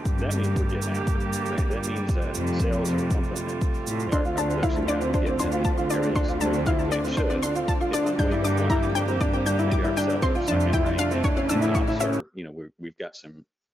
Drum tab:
SH |xxxxxxxxxxxxxxxx|xxxxxxxxxxxxxxxx|xxxxxxxxxxxxxxxx|xxxxxxxxxxxxxxxx|
BD |o---o---o---o---|o---o---o---o---|o---o---o---o---|o---o---o---o---|

SH |xxxxxxxxxxxxxxxx|xxxxxxxxxxxxxxxx|
BD |o---o---o---o---|o---o---o---o---|